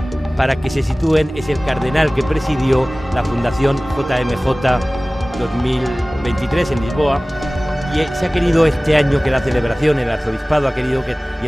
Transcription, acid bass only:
0.12 D#2
0.90 F#2
1.95 A#1
2.99 F#2
3.64 G#2
4.29 F#1
5.08 A#1
6.12 C#2
7.16 A#1
8.21 F#1
8.47 A1
9.25 C#2

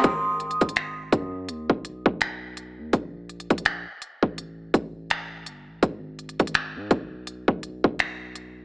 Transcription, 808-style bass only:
0.04 G#1
0.61 G#1
1.12 F#2
1.49 D#2
1.70 B1
2.06 B1
2.78 D#2
2.93 A#1
3.50 A#1
4.23 A1
4.74 A1
5.46 G1
5.68 A1
5.83 G#1
6.40 G#1
6.75 G#2
6.91 B1
7.48 B1
7.84 B1

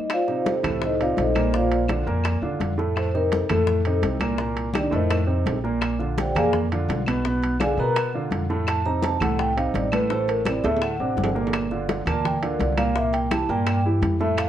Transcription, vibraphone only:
0.13 F4 C5 D5 F5
0.48 C4 G4 A4 C5
0.85 D#4 A4 C5 D#5
1.02 F4 C5 D5 F5
1.20 D#4 A4 C5 D#5
1.55 F4 C5 D5 F5
2.97 C5
3.15 A#4
3.33 A4
3.51 A4
4.77 D4 D5
4.94 D#4 A#4 C5 D#5
6.20 G4 C5 D5 G5
6.36 G#4 D5 F5 G#5
7.62 G#4 D5 F5 G#5
7.80 A#4 A#5
8.69 A5
8.86 A#5
9.04 A5
9.23 F#5
9.39 G5
9.58 F5
9.75 D5
9.93 B4
10.11 C5
10.28 A#4
10.47 D5
10.64 E5
10.83 F#5
12.09 A5
12.25 G5
12.43 A#4
12.61 D5
12.78 F5
12.96 E5
13.13 G5
13.31 A5
13.50 G5
14.21 E5
14.39 F5

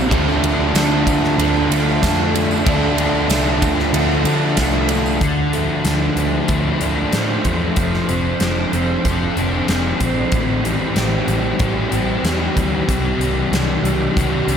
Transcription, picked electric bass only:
0.11 D2
0.43 D2
0.74 D2
1.38 D2
1.70 D2
2.02 F2
2.67 D2
3.29 C2
3.62 D2
3.93 D2
4.25 D3
4.57 C2
5.21 D2
5.85 D2
6.16 D2
6.49 D2
6.80 D2
7.13 A2
7.45 E2
7.76 F1
8.08 F1
8.40 F1
8.73 F1
9.05 F1
9.37 F1
9.69 F1
10.00 A#1
10.32 A1
10.96 A1
11.28 A1
11.59 A1
11.92 A1
12.23 E2
12.56 D2
12.88 C2
13.18 C2
13.51 C2
13.83 C2
14.17 C2
14.48 C2

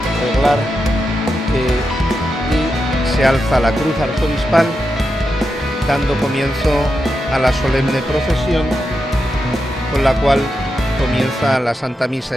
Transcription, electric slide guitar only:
0.07 E5
0.26 E5
1.91 B5
2.32 F#5
2.53 E5
2.73 F#5
2.91 B4 E5
3.13 E5
3.31 C#5
4.14 D#5
4.97 E5
5.27 B4
5.61 B4
6.61 D#5
7.05 E5
7.47 D#5
7.66 C#5
7.87 B4
8.08 D#5
9.99 E5
10.40 F#5
10.79 E5
10.99 D#5
11.20 C#5
11.39 E5

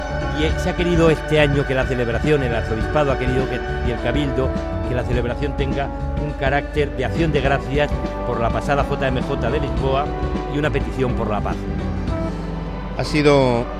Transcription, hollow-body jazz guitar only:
0.10 muted hollow-body jazz guitar stroke
0.21 E4 F#4 C#5
0.38 muted hollow-body jazz guitar stroke
0.49 E4 F#4 C#5
0.78 muted hollow-body jazz guitar stroke
0.95 E4 F#4 C#5
1.07 E4 F#4 D5
1.36 muted hollow-body jazz guitar stroke
1.54 E4 F#4 D5
1.66 muted hollow-body jazz guitar stroke
1.83 E4 F#4 D5
1.94 muted hollow-body jazz guitar stroke
2.12 muted hollow-body jazz guitar stroke
2.42 muted hollow-body jazz guitar stroke
2.52 E4 F#4 C#5
2.70 muted hollow-body jazz guitar stroke
2.81 A#3 E4 A4
3.10 muted hollow-body jazz guitar stroke
3.28 A#3 E4 A4
3.39 A#3 E4 A#4
3.68 muted hollow-body jazz guitar stroke
3.86 A#3 E4 A#4
3.98 muted hollow-body jazz guitar stroke
4.15 A#3 E4 A#4
4.27 muted hollow-body jazz guitar stroke
4.45 muted hollow-body jazz guitar stroke
4.73 muted hollow-body jazz guitar stroke
4.84 A#3 E4 A4
5.01 muted hollow-body jazz guitar stroke
5.13 A#3 E4 A4
5.42 muted hollow-body jazz guitar stroke
5.59 A#3 E4 A4
5.70 A#3 E4 A#4
6.00 muted hollow-body jazz guitar stroke
6.17 A#3 E4 A#4
6.29 muted hollow-body jazz guitar stroke
6.47 A#3 E4 A#4
6.58 muted hollow-body jazz guitar stroke
6.75 muted hollow-body jazz guitar stroke
7.04 muted hollow-body jazz guitar stroke
7.15 A#3 E4 A4
7.33 muted hollow-body jazz guitar stroke
7.44 E4 F#4 C#5
7.73 muted hollow-body jazz guitar stroke
7.92 E4 F#4 C#5
8.03 E4 F#4 D5
8.33 muted hollow-body jazz guitar stroke
8.49 E4 F#4 D5
8.60 muted hollow-body jazz guitar stroke
8.78 E4 F#4 D5
8.90 muted hollow-body jazz guitar stroke
9.08 muted hollow-body jazz guitar stroke
9.20 muted hollow-body jazz guitar stroke
9.48 E4 F#4 C#5
9.66 muted hollow-body jazz guitar stroke
9.77 E4 F#4 C#5
10.07 muted hollow-body jazz guitar stroke
10.23 E4 F#4 C#5
10.35 E4 F#4 D5
10.63 muted hollow-body jazz guitar stroke
10.80 E4 F#4 D5
10.92 muted hollow-body jazz guitar stroke
11.09 E4 F#4 D5
11.20 muted hollow-body jazz guitar stroke
11.38 muted hollow-body jazz guitar stroke
11.68 muted hollow-body jazz guitar stroke
11.79 E4 F#4 C#5
11.96 muted hollow-body jazz guitar stroke
12.07 A#3 E4 A4

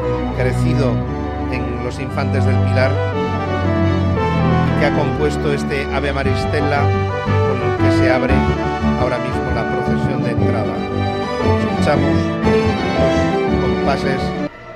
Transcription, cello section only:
0.02 B2
1.06 D3
2.11 G2
3.12 F#2
4.16 E2
5.20 D2
6.24 G2
6.42 G2
6.59 G2
6.77 G2
6.94 G2
7.28 G2
7.45 G2
7.62 G2
7.78 G2
7.94 G2
8.30 D2
8.47 D2
8.64 D2
8.81 D2
8.98 D2
9.32 D2
9.50 D2
9.68 D2
9.85 D2
10.04 D2
10.22 D3
10.39 G3
10.66 F#3
10.74 G3
10.91 G3
11.25 B3
11.43 A3
11.69 G3
11.77 F#3
11.94 E3
12.45 A3
12.70 G3
12.79 F#3
12.96 E3
13.31 G3
13.49 F#3
14.36 D3

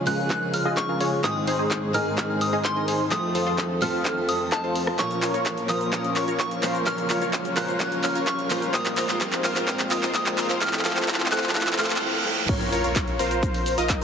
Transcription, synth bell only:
0.07 F#6
0.54 F6
0.77 C#6
1.24 D#6
1.94 F6
2.41 D#6
2.65 C6
3.12 D#6
3.82 F6
4.29 D#6
4.52 A5
4.99 C#6
5.69 D#6
6.16 C#6
6.40 C#6
6.87 F6
7.57 F#6
8.04 F6
8.27 C#6
8.74 D#6
9.45 F6
9.91 D#6
10.15 D#6
10.61 F6
11.32 F#6
11.79 F6

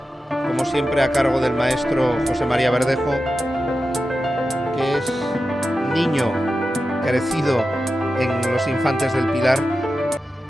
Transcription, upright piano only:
0.31 D4
0.44 E4
0.59 F4
0.74 A4
0.87 D5
1.01 D4
1.14 E4
1.28 F4
1.42 A4
1.57 D5
1.71 D4
1.85 E4
1.99 D4
2.13 E4
2.27 F4
2.40 A4
2.54 F5
2.69 C4
2.83 F4
2.98 A4
3.11 C5
3.26 F5
3.40 C4
3.54 F4
3.68 C4
3.82 F4
3.96 A4
4.10 C5
4.24 F5
4.38 C4
4.52 F4
4.66 A4
4.80 G4
4.94 B4
5.08 B3
5.21 D4
5.35 B3
5.49 D4
5.62 E4
5.77 G4
5.91 B4
6.05 B3
6.19 D4
6.34 E4
6.48 G4
6.61 B4
6.76 B3
6.89 D4
7.03 C4
7.17 E4
7.31 G4
7.45 C5
7.59 E5
7.73 C4
7.87 E4
8.01 G4
8.15 C5
8.30 E5
8.44 C5
8.57 E5
8.72 E4
8.86 G4
9.00 E5
9.14 E4
9.28 D5
9.42 D4
9.56 E4
9.70 F4
9.83 A4
9.98 D5
10.12 D4

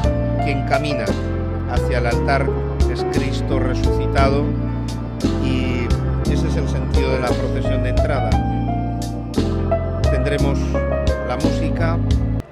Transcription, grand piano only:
Already playing: F5 A5
0.04 A3 C4 D4 D5
0.39 F5
0.73 E5
0.91 D5
1.07 G3 A3 E4 C5
1.77 B4
2.11 F3 C4 D#4 A#4
2.47 G#4
2.81 F4
2.99 F#4
3.16 B3 C#4 G#4
3.51 E4
3.86 A4
4.19 A3 C4 D4
5.22 G3 A3 E4
6.25 F3 C4 D#4
6.96 A#4
7.13 C5
7.29 G#3 B3 C#4 C#5
7.65 D#5
7.99 E5
8.16 F#5
8.33 A3 C4 D4 G5
8.68 F5
9.36 G3 A3 E4
9.71 E5
10.06 D#5
10.40 F3 C4 D#4
10.74 C#5
10.92 D#5
11.09 C5
11.44 G#3 B3 C#4 C#5

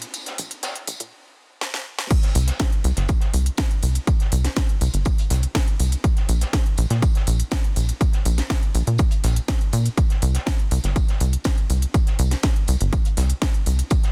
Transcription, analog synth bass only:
0.38 A#1
0.88 A#1
1.00 A#2
2.35 C2
2.84 C2
2.97 G1
3.34 C2
3.83 C2
4.32 C2
4.81 C2
4.94 G1
5.30 C2
5.80 C2
6.29 A#1
6.78 A#1
6.90 A#2
7.27 A#1
7.76 A#1
8.25 A#1
8.75 A#1
8.87 A#2
9.24 A#1
9.73 A#2
10.22 C2
10.71 C2
10.84 G1
11.20 C2
11.70 C2
12.19 C2
12.68 C2
12.81 G1
13.17 C2
13.66 C2

